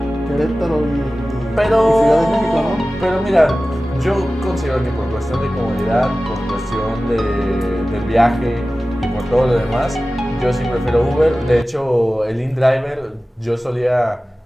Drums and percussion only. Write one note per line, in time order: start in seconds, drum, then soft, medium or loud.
0.03 closed hi-hat medium
0.03 shaker medium
0.15 closed hi-hat soft
0.15 shaker soft
0.26 closed hi-hat soft
0.26 shaker soft
0.38 closed hi-hat soft
0.38 shaker soft
0.49 closed hi-hat medium
0.49 shaker medium
0.61 closed hi-hat medium
0.61 shaker soft
0.72 closed hi-hat medium
0.72 shaker soft
0.84 closed hi-hat soft
0.84 shaker soft
0.95 closed hi-hat medium
0.95 shaker medium
1.07 closed hi-hat soft
1.07 shaker soft
1.18 closed hi-hat medium
1.18 shaker soft
1.30 closed hi-hat soft
1.30 shaker soft
1.41 closed hi-hat medium
1.41 shaker medium
1.53 closed hi-hat medium
1.53 shaker soft
1.64 closed hi-hat medium
1.64 shaker soft
1.76 closed hi-hat soft
1.76 shaker soft
1.88 closed hi-hat medium
1.88 shaker medium
1.99 closed hi-hat soft
1.99 shaker soft
2.11 closed hi-hat soft
2.11 shaker soft
2.22 closed hi-hat soft
2.34 closed hi-hat medium
2.34 shaker medium
2.45 closed hi-hat medium
2.45 shaker soft
2.57 closed hi-hat medium
2.57 shaker soft
2.68 closed hi-hat soft
2.80 closed hi-hat medium
2.80 shaker medium
2.91 closed hi-hat soft
2.91 shaker soft
3.03 closed hi-hat medium
3.03 shaker soft
3.14 closed hi-hat soft
3.14 shaker soft
3.26 closed hi-hat medium
3.26 shaker medium
3.38 closed hi-hat medium
3.38 shaker soft
3.49 closed hi-hat soft
3.49 shaker soft
3.61 closed hi-hat soft
3.61 shaker soft
3.72 closed hi-hat medium
3.72 shaker medium
3.84 closed hi-hat soft
3.84 shaker soft
3.95 closed hi-hat soft
3.95 shaker soft
4.07 closed hi-hat soft
4.18 closed hi-hat medium
4.18 shaker medium
4.30 closed hi-hat medium
4.30 shaker soft
4.41 closed hi-hat medium
4.41 shaker soft
4.53 closed hi-hat soft
4.64 closed hi-hat medium
4.64 shaker medium
4.76 closed hi-hat soft
4.76 shaker soft
4.88 closed hi-hat medium
4.88 shaker soft
4.99 closed hi-hat soft
4.99 shaker soft
5.11 closed hi-hat medium
5.11 shaker medium
5.22 closed hi-hat medium
5.22 shaker soft
5.34 closed hi-hat soft
5.34 shaker soft
5.45 closed hi-hat soft
5.45 shaker soft
5.57 closed hi-hat medium
5.57 shaker medium
5.68 closed hi-hat soft
5.68 shaker soft
5.80 closed hi-hat soft
5.80 shaker soft
5.91 closed hi-hat soft
6.03 closed hi-hat medium
6.03 shaker medium
6.15 closed hi-hat soft
6.15 shaker soft
6.26 closed hi-hat soft
6.26 shaker soft
6.38 closed hi-hat soft
6.49 closed hi-hat medium
6.49 shaker medium
6.61 closed hi-hat soft
6.61 shaker soft
6.72 closed hi-hat soft
6.72 shaker soft
6.84 closed hi-hat soft
6.84 shaker soft
6.95 closed hi-hat medium
6.95 shaker medium
7.07 closed hi-hat soft
7.07 shaker soft
7.18 closed hi-hat soft
7.18 shaker soft
7.30 closed hi-hat soft
7.30 shaker soft
7.41 closed hi-hat medium
7.41 shaker medium
7.53 closed hi-hat soft
7.53 shaker soft
7.65 closed hi-hat soft
7.65 shaker soft
7.76 closed hi-hat soft
7.76 shaker soft
7.88 closed hi-hat medium
7.88 shaker medium
7.99 closed hi-hat soft
7.99 shaker soft
8.11 closed hi-hat soft
8.11 shaker soft
8.22 closed hi-hat soft
8.34 closed hi-hat medium
8.34 shaker medium
8.45 closed hi-hat soft
8.45 shaker soft
8.57 closed hi-hat soft
8.57 shaker soft
8.68 closed hi-hat soft
8.68 shaker soft
8.80 closed hi-hat medium
8.80 shaker medium
8.91 closed hi-hat soft
8.91 shaker soft
9.03 closed hi-hat soft
9.03 shaker soft
9.15 closed hi-hat soft
9.15 shaker soft
9.26 closed hi-hat medium
9.26 shaker medium
9.38 closed hi-hat soft
9.38 shaker soft
9.49 closed hi-hat soft
9.49 shaker soft
9.61 closed hi-hat soft
9.72 closed hi-hat medium
9.72 shaker medium
9.84 closed hi-hat soft
9.84 shaker soft
9.95 closed hi-hat soft
9.95 shaker soft
10.07 closed hi-hat soft
10.18 closed hi-hat medium
10.18 shaker medium
10.30 closed hi-hat soft
10.30 shaker soft
10.41 closed hi-hat soft
10.41 shaker soft
10.53 closed hi-hat soft
10.53 shaker soft
10.64 closed hi-hat medium
10.64 shaker medium
10.76 closed hi-hat soft
10.76 shaker soft
10.88 closed hi-hat soft
10.88 shaker soft
10.99 closed hi-hat soft
10.99 shaker soft
11.11 closed hi-hat medium
11.11 shaker medium
11.22 closed hi-hat soft
11.22 shaker soft
11.34 closed hi-hat soft
11.34 shaker soft
11.45 closed hi-hat soft
11.57 closed hi-hat medium
11.57 shaker medium